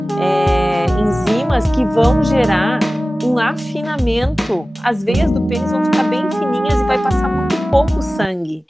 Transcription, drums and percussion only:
0.09 closed hi-hat medium
0.47 kick loud
0.47 closed hi-hat medium
0.72 snare soft
0.88 kick medium
0.88 closed hi-hat medium
1.27 snare loud
1.27 closed hi-hat medium
1.50 kick medium
1.65 kick loud
1.65 closed hi-hat medium
2.03 kick loud
2.03 closed hi-hat medium
2.44 closed hi-hat medium
2.81 snare loud
2.81 closed hi-hat medium
3.20 closed hi-hat medium
3.59 closed hi-hat medium
3.84 snare soft
3.99 kick medium
3.99 closed hi-hat medium
4.23 kick medium
4.38 snare loud
4.38 closed hi-hat medium
4.75 closed hi-hat medium
5.14 kick loud
5.14 closed hi-hat medium
5.55 closed hi-hat medium
5.93 snare loud
5.93 closed hi-hat medium
6.31 closed hi-hat medium
6.69 kick loud
6.69 closed hi-hat medium
6.95 snare soft
7.11 kick medium
7.11 closed hi-hat medium
7.50 snare loud
7.50 closed hi-hat medium
7.73 kick medium
7.88 kick medium
7.88 closed hi-hat medium

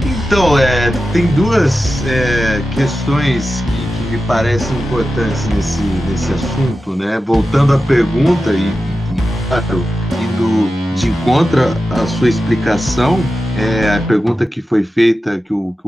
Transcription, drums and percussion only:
0.02 kick loud
0.02 crash loud
0.93 snare loud
0.93 open hi-hat medium
1.63 snare soft
1.85 kick loud
1.85 open hi-hat medium
2.76 snare loud
2.76 open hi-hat medium
3.68 kick loud
3.68 open hi-hat medium
4.60 snare loud
4.60 open hi-hat medium
5.29 snare soft
5.51 kick loud
5.51 open hi-hat medium
6.21 snare soft
6.42 snare loud
6.42 open hi-hat medium
7.34 kick loud
7.34 open hi-hat medium
8.26 snare loud
8.26 open hi-hat medium
9.18 kick loud
9.18 open hi-hat medium
10.11 snare loud
10.11 open hi-hat medium
11.03 kick loud
11.03 open hi-hat medium
11.95 snare loud
11.95 open hi-hat medium
12.87 kick loud
12.87 open hi-hat medium
13.58 snare soft
13.81 snare medium
14.27 mid tom loud

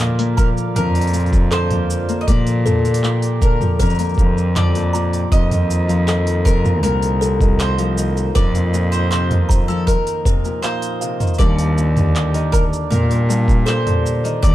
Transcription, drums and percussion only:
0.00 clap loud
0.00 open hi-hat medium
0.00 shaker soft
0.19 open hi-hat soft
0.38 kick loud
0.38 shaker medium
0.57 shaker soft
0.76 mid tom medium
0.76 open hi-hat medium
0.76 shaker soft
0.95 open hi-hat soft
1.01 open hi-hat soft
1.07 open hi-hat soft
1.13 open hi-hat soft
1.13 shaker medium
1.20 open hi-hat soft
1.26 open hi-hat soft
1.33 kick loud
1.33 shaker soft
1.51 clap loud
1.51 open hi-hat medium
1.51 shaker soft
1.71 mid tom medium
1.71 open hi-hat soft
1.90 shaker medium
2.09 open hi-hat soft
2.09 shaker soft
2.28 kick loud
2.28 open hi-hat medium
2.28 shaker soft
2.47 open hi-hat soft
2.47 shaker soft
2.66 mid tom medium
2.66 shaker medium
2.85 open hi-hat soft
2.85 shaker soft
2.94 open hi-hat medium
3.04 clap loud
3.04 shaker soft
3.22 open hi-hat soft
3.42 kick loud
3.42 shaker medium
3.61 mid tom medium
3.61 shaker soft
3.80 kick medium
3.80 open hi-hat medium
3.80 shaker soft
3.85 shaker soft
3.90 shaker soft
3.95 shaker soft
3.99 open hi-hat soft
3.99 shaker soft
4.04 shaker soft
4.09 shaker soft
4.14 kick loud
4.14 shaker soft
4.19 shaker medium
4.38 shaker soft
4.56 clap loud
4.56 mid tom medium
4.56 open hi-hat medium
4.56 shaker soft
4.75 open hi-hat soft
4.95 shaker medium
5.13 open hi-hat soft
5.13 shaker soft
5.32 kick loud
5.32 open hi-hat medium
5.32 shaker soft
5.51 mid tom medium
5.51 open hi-hat soft
5.51 shaker soft
5.71 shaker medium
5.89 open hi-hat soft
5.89 shaker soft
6.08 clap loud
6.08 open hi-hat medium
6.08 shaker soft
6.27 open hi-hat soft
6.46 kick loud
6.46 shaker medium
6.65 mid tom medium
6.65 shaker soft
6.84 open hi-hat medium
6.84 shaker soft
7.02 open hi-hat soft
7.22 shaker medium
7.41 kick loud
7.41 mid tom medium
7.41 shaker soft
7.60 clap loud
7.60 open hi-hat medium
7.60 shaker soft
7.79 open hi-hat soft
7.98 shaker medium
8.17 shaker soft
8.36 kick loud
8.36 mid tom medium
8.36 open hi-hat medium
8.36 shaker soft
8.55 open hi-hat soft
8.55 shaker soft
8.74 shaker medium
8.92 open hi-hat soft
8.92 shaker soft
9.12 clap loud
9.12 open hi-hat medium
9.12 shaker soft
9.31 mid tom medium
9.31 open hi-hat soft
9.50 kick loud
9.50 shaker medium
9.70 shaker soft
9.87 kick medium
9.87 open hi-hat medium
9.87 shaker soft
10.07 open hi-hat soft
10.07 shaker soft
10.25 kick loud
10.25 mid tom medium
10.25 shaker medium
10.45 shaker soft
10.63 clap medium
10.63 open hi-hat medium
10.63 shaker soft
10.82 open hi-hat soft
10.82 shaker soft
11.02 shaker medium
11.20 mid tom medium
11.20 open hi-hat soft
11.20 shaker soft
11.27 shaker soft
11.34 shaker soft
11.39 kick loud
11.39 open hi-hat medium
11.39 shaker soft
11.59 open hi-hat soft
11.59 shaker soft
11.78 shaker medium
11.97 mid tom medium
11.97 open hi-hat soft
11.97 shaker soft
12.16 clap loud
12.16 open hi-hat medium
12.16 shaker soft
12.34 open hi-hat soft
12.53 kick loud
12.53 shaker medium
12.73 shaker soft
12.92 mid tom medium
12.92 open hi-hat medium
12.92 shaker soft
13.11 open hi-hat soft
13.30 shaker medium
13.48 kick loud
13.48 shaker soft
13.67 clap loud
13.67 open hi-hat medium
13.67 shaker soft
13.87 mid tom medium
13.87 open hi-hat soft
14.06 shaker medium
14.25 open hi-hat soft
14.25 shaker soft
14.43 kick loud
14.43 open hi-hat medium
14.43 shaker soft

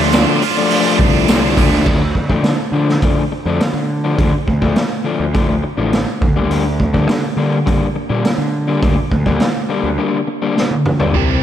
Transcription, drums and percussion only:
0.12 snare loud
0.12 open hi-hat medium
0.12 tambourine medium
0.42 open hi-hat medium
0.70 open hi-hat medium
0.99 kick medium
0.99 open hi-hat medium
1.28 snare loud
1.28 open hi-hat medium
1.28 tambourine medium
1.57 kick medium
1.57 open hi-hat medium
1.72 snare soft
1.86 kick medium
1.86 crash medium
2.15 kick medium
2.30 kick medium
2.44 snare medium
2.44 open hi-hat soft
2.89 snare soft
3.02 kick medium
3.02 open hi-hat soft
3.60 snare medium
3.60 open hi-hat soft
4.18 kick medium
4.18 open hi-hat soft
4.48 kick medium
4.62 kick medium
4.76 snare medium
4.76 open hi-hat soft
5.34 kick medium
5.34 open hi-hat soft
5.93 snare medium
5.93 open hi-hat soft
6.22 kick medium
6.51 open hi-hat soft
6.80 kick medium
6.94 kick medium
7.09 snare medium
7.09 open hi-hat soft
7.67 kick medium
7.67 open hi-hat soft
8.25 snare medium
8.25 open hi-hat soft
8.83 kick medium
8.83 open hi-hat soft
9.12 kick medium
9.26 kick medium
9.40 snare medium
9.40 open hi-hat soft
10.57 snare soft
10.71 high tom soft
10.86 mid tom medium
11.00 floor tom medium

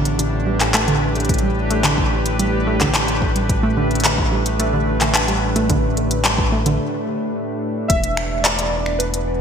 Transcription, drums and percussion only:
0.05 closed hi-hat soft
0.19 closed hi-hat medium
0.60 clap medium
0.60 closed hi-hat soft
0.74 clap loud
0.74 closed hi-hat medium
0.88 closed hi-hat soft
1.15 closed hi-hat soft
1.20 closed hi-hat soft
1.25 closed hi-hat soft
1.29 kick loud
1.29 closed hi-hat medium
1.34 closed hi-hat soft
1.38 closed hi-hat soft
1.71 closed hi-hat medium
1.84 clap loud
1.84 closed hi-hat medium
1.98 kick loud
2.26 closed hi-hat soft
2.39 closed hi-hat medium
2.81 kick medium
2.81 clap medium
2.81 closed hi-hat soft
2.95 clap loud
2.95 closed hi-hat medium
3.08 closed hi-hat soft
3.22 kick loud
3.36 closed hi-hat soft
3.49 kick loud
3.49 closed hi-hat medium
3.91 closed hi-hat soft
3.95 closed hi-hat soft
4.00 closed hi-hat soft
4.05 clap loud
4.05 closed hi-hat medium
4.18 kick loud
4.46 closed hi-hat soft
4.60 closed hi-hat medium
5.01 clap medium
5.01 closed hi-hat medium
5.15 clap loud
5.15 closed hi-hat medium
5.28 closed hi-hat soft
5.56 closed hi-hat soft
5.70 kick loud
5.70 closed hi-hat medium
5.97 closed hi-hat soft
6.11 closed hi-hat medium
6.25 clap loud
6.25 closed hi-hat medium
6.38 kick loud
6.66 closed hi-hat medium
7.90 kick loud
7.90 closed hi-hat medium
8.04 closed hi-hat medium
8.17 finger snap medium
8.45 clap loud
8.45 closed hi-hat medium
8.59 closed hi-hat medium
8.86 finger snap soft
9.00 closed hi-hat medium
9.14 closed hi-hat medium

